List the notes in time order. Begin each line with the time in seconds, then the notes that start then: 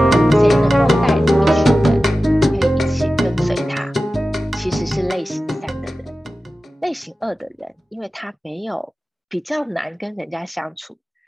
Already playing: A#3 A#4
0.11 A#1 D#3 D#4 F4, high bongo, low bongo, high conga, high timbale, low timbale, maracas
0.30 G#3 G#4, high bongo, high conga, high timbale, maracas
0.50 C#3 C#4 C#5, high bongo, high conga, maracas
0.69 C#4 C#5, high bongo, high conga, high timbale, maracas
0.89 F3 A#3 F4 G#4 A#4, high bongo, high conga, high timbale, low timbale, maracas
1.07 D#2 G#3 G#4, high bongo, high conga, maracas
1.27 G3 G4 A#4, high bongo, high conga, high timbale, maracas
1.46 D#3 D#4 D#5, high conga, high timbale, maracas
1.65 G#1 G3 G4 A#4, low bongo, high conga, low timbale, maracas
1.84 low bongo, high conga, low timbale, maracas
2.03 G#1, high bongo, high conga, high timbale, maracas
2.24 D#3 D#4, high bongo, high conga, maracas
2.42 G3 G4, high bongo, high conga, high timbale, low timbale, maracas
2.61 F1 C4 C5, high conga, high timbale, maracas
2.80 high bongo, high conga, maracas
2.99 D#4 D#5, high bongo, high conga, maracas
3.18 A#1, high bongo, low bongo, high conga, high timbale, low timbale, maracas
3.38 F3 F4, high bongo, high conga, high timbale, maracas
3.56 C#3 C#4, high bongo, high conga, maracas
3.76 high bongo, high conga, high timbale, maracas
3.95 G#3 G#4, high bongo, high conga, high timbale, low timbale, maracas
4.14 G#1 D#4 D#5, high conga, maracas
4.34 high bongo, high conga, high timbale, maracas
4.53 G#3 G#4, high bongo, high conga, high timbale, maracas
4.71 G#1, high bongo, low bongo, high conga, low timbale, maracas
4.91 G3 G4, high bongo, high conga, high timbale, maracas
5.10 high bongo, high conga, high timbale, maracas
5.29 D#3 D#4, high bongo, high conga, maracas
5.49 G3 G4, high bongo, high conga, high timbale, low timbale, maracas
5.67 F1 C4 C5, high conga, high timbale, maracas
5.87 high bongo, high conga, maracas
6.06 D#4 D#5, high bongo, high conga, maracas
6.25 A#1, high bongo, low bongo, high conga, high timbale, low timbale, maracas
6.45 F3 F4, high bongo, high conga, high timbale, maracas
6.64 C#3 C#4, high bongo, high conga, maracas
6.82 high bongo, high conga, high timbale, maracas
7.01 G#3 G#4, high bongo, high conga, high timbale, low timbale, maracas
7.21 G#1 D#4 D#5, high bongo, high conga, maracas
7.39 high bongo, high conga, high timbale, maracas
7.58 G#3 G#4, high bongo, high conga, high timbale, maracas
7.78 G#1, high conga, low timbale, maracas
7.97 G3 G4, low bongo, high conga, low timbale, maracas